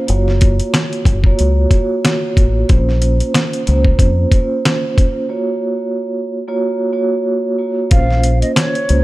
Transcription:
0.07 F#1 A#3 F4 F#4 C#5, closed hi-hat
0.28 snare
0.41 kick, closed hi-hat
0.60 closed hi-hat
0.74 snare, closed hi-hat
0.93 closed hi-hat
1.05 F#1, kick, closed hi-hat
1.24 A#3 F4 F#4 C#5, kick
1.39 C#2, closed hi-hat
1.70 A#3 F4 F#4 C#5, kick, closed hi-hat
2.05 snare, closed hi-hat
2.36 A1 A#3 F4 F#4 C#5, kick, closed hi-hat
2.68 A#1 A#3 C#4 F4 C5, kick, closed hi-hat
2.89 snare
3.02 closed hi-hat
3.20 closed hi-hat
3.34 snare, closed hi-hat
3.53 closed hi-hat
3.67 C#2 A#3 C#4 F4 C5, closed hi-hat
3.85 kick
3.99 F2, kick, closed hi-hat
4.32 A#3 C#4 F4 C5, kick, closed hi-hat
4.65 snare, closed hi-hat
4.98 kick, closed hi-hat
5.29 A#3 F4 F#4 C#5
6.48 A#3 F4 F#4 C#5
6.92 A#3 F4 F#4 C#5
7.58 A#3 F4 F#4 C#5
7.90 A#1 A#3 C#4 C5 F5, kick, closed hi-hat
8.11 snare
8.23 closed hi-hat
8.42 D#5, closed hi-hat
8.55 C#5, snare, closed hi-hat
8.75 closed hi-hat
8.89 C#2 A#3 C#4 F4 C5, closed hi-hat

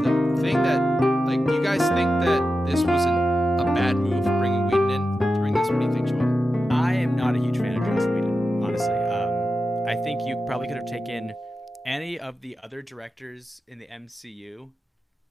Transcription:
0.05 C3 D#3 A#3 D#4
0.38 A#3
0.52 C3 F4
0.99 C3 G4
1.30 C4
1.46 D3 A#4
1.76 D#3 F4
1.90 F2 F3 A#3 C4
2.27 G4
2.38 F2
2.74 D#4
2.84 F2 F4
3.17 C4
3.64 F2 D4
3.79 G2 G3 C4
4.11 F4
4.26 G2 F4
4.72 G2 G4
5.20 G#2 G#4
5.53 A#2 A4
5.69 B2 D#3 A3 C#4
6.04 C#4
6.20 B2
6.54 A3
6.70 B2
7.05 C#4
7.22 B2
7.60 A3
7.76 A#2
7.81 F3
7.86 G#3
7.91 C4
7.97 A#4
8.69 G#4
8.74 C5
8.80 F5

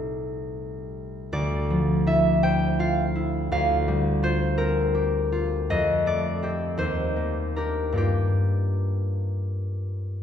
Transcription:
Already playing: C2 G3 A3 C4 D#4 A4 C5
1.32 D2 D5
1.70 F3
2.07 E4 E5
2.43 C5 G5
2.79 F4 F5
3.15 E4
3.52 D2 F5
3.88 G3
4.23 F4 C5
4.58 C4 A#4
4.95 G4
5.32 F4
5.70 F2 D#5
6.06 A3 D5
6.42 C4 G4
6.77 D#2 C5
7.16 A#3
7.56 D4 G4 A#4
7.92 G2 A#3 D4 F4
7.97 G4

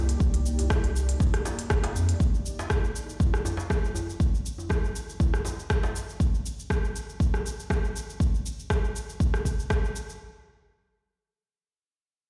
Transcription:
Already playing: C2 A#3 D#4 G4 D5
0.09 closed hi-hat, shaker
0.20 C2, kick, shaker
0.34 closed hi-hat, shaker
0.46 shaker
0.59 closed hi-hat, djembe tone, shaker
0.70 kick, cross-stick, djembe tone, shaker
0.84 closed hi-hat, shaker
0.96 shaker
1.09 closed hi-hat, shaker
1.20 kick, djembe tone, shaker
1.34 cross-stick, closed hi-hat, shaker
1.45 djembe slap, shaker
1.59 closed hi-hat, shaker
1.70 G1, kick, cross-stick, shaker
1.84 closed hi-hat, djembe slap, shaker
1.95 F2, shaker
2.09 closed hi-hat, shaker
2.20 kick, shaker
2.34 shaker
2.46 shaker
2.59 djembe slap, shaker
2.70 kick, cross-stick, djembe tone, shaker
2.84 shaker
2.96 shaker
3.09 shaker
3.20 kick, djembe tone, shaker
3.34 cross-stick, shaker
3.45 djembe tone, shaker
3.57 djembe slap, shaker
3.70 kick, cross-stick, shaker
3.85 shaker
3.95 djembe tone, shaker
4.10 shaker
4.20 kick, shaker
4.35 shaker
4.46 shaker
4.58 djembe tone, shaker
4.69 kick, cross-stick, djembe tone, shaker
4.85 shaker
4.96 shaker
5.09 shaker
5.20 kick, djembe tone, shaker
5.34 cross-stick, shaker
5.45 djembe slap, shaker
5.59 shaker
5.70 kick, cross-stick, shaker
5.83 djembe slap, shaker
5.96 shaker
6.09 shaker
6.20 kick, shaker
6.34 shaker
6.46 shaker
6.59 shaker
6.70 kick, cross-stick, shaker
6.85 shaker
6.96 shaker
7.10 shaker
7.20 kick, shaker
7.34 cross-stick, shaker
7.46 shaker
7.60 shaker
7.70 kick, cross-stick, shaker
7.85 shaker
7.96 shaker
8.10 shaker
8.20 kick, shaker
8.35 shaker
8.46 shaker
8.60 shaker
8.70 kick, cross-stick, shaker
8.85 shaker
8.96 shaker
9.09 shaker
9.20 kick, shaker
9.34 cross-stick, shaker
9.45 kick, shaker
9.60 shaker
9.70 kick, cross-stick, shaker
9.85 shaker
9.96 shaker
10.09 shaker

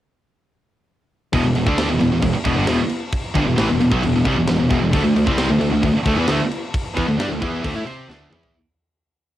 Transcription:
1.33 E1 E2 B2, kick, crash
1.44 E1 E2 B2
1.55 E1 E2 B2, crash
1.66 D2 D3 A3 D4, kick
1.78 snare, crash
1.88 E1 E2 B2
2.00 E1 E2 B2, crash
2.10 E1 E2 B2
2.22 E1 E2 B2, kick, crash
2.34 muted distorted electric guitar stroke, muted picked electric bass stroke
2.45 E1 E2 B2, kick, crash
2.56 G1 G2 D3
2.67 E1 E2 B2, snare, crash
2.89 crash
3.12 kick, crash
3.35 G1 G2 D3, kick, crash
3.46 E1 E2 B2
3.58 A1 A2 E3, snare, crash
3.69 E1 E2 B2
3.80 E1 E2 B2, crash
3.91 B1 B2 F#3, kick
4.03 E1 E2 B2, crash
4.13 E1 E2 B2
4.25 C2 C3 G3, kick, crash
4.36 E1 E2 B2
4.47 E1 E2 B2, snare, crash
4.58 E1 E2 B2
4.70 E1 E2 B2, kick, crash
4.81 E1 E2 B2
4.93 D2 D3 A3, kick, crash
5.03 D2 D3 A3
5.15 D2 D3 A3, crash
5.26 C2 C3 G3 C4, kick
5.38 snare, crash
5.49 D2 D3 A3
5.59 D2 D3 A3, crash
5.71 D2 D3 A3
5.82 D2 D3 A3, kick, crash
5.94 muted picked electric bass stroke, muted distorted electric guitar stroke
6.05 D2 D3 A3, kick, crash
6.17 E2 E3 B3
6.28 D2 D3 A3, snare, crash
6.51 crash
6.74 kick, crash
6.97 E2 E3 B3, kick, crash
7.08 D2 D3 A3
7.17 G2 G3 D4, snare, crash
7.29 D2 D3 A3
7.42 E2 E3 B3 E4, kick, crash
7.64 D2 D3 A3, kick, crash
7.74 A2 A3 E4
7.86 C3 C4 G4 C5, crash
8.08 D2 D3 A3 D4, snare
8.30 E2 E3, mid tom
8.34 B3 E4
8.43 floor tom

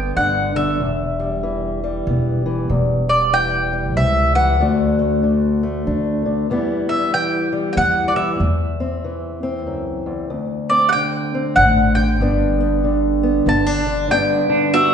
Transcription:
Already playing: G1 G2 D3 B3 G5
0.17 G1 D4 F#5
0.55 D3 E5
0.80 E1 E2
1.20 G3
1.43 E3
1.84 G3
2.07 E1 B3
2.46 E3
2.69 E1 E2
3.09 G3 D5
3.33 E3 G5
3.73 G3
3.96 C#2 C4 E5
4.35 E3 F#5
4.60 D2 D3 A3 D4 F#4
4.99 A3
5.23 D3
5.63 A3
5.87 D2 D4
6.26 D3
6.50 E2 E3 G3 B3 E4
6.89 G3 E5
7.14 E3 G5
7.52 G3
7.73 E2 G5
7.77 B3 F#5
8.08 D5
8.16 E3 E5
8.40 E2
8.80 C4
9.04 E3
9.43 C4
9.67 C#2 F#2
10.06 E2
10.30 D2
10.70 C4 D5
10.89 F#5 G5
10.94 D3
11.35 C4
11.56 A1 D4 F#5
11.95 D3 G5
12.20 G1 G2 D3 B3 D4
12.60 B3
12.84 D3
13.23 B3
13.46 G1 B3 A5
13.66 D4
13.86 D3
14.10 G2 D3 B3 D4 B4 G5
14.49 D3 D4
14.74 B3 F#4 E5

